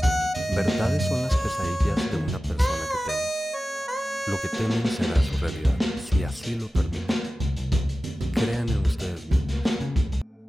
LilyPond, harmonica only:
\new Staff \with { instrumentName = "Harmonica" } { \time 4/4 \key ees \minor \tempo 4 = 94 ges''8 ees''4 ees''8 des''4. r8 | des''8. ees''8. des''8 des''4. r8 | r1 | r1 | }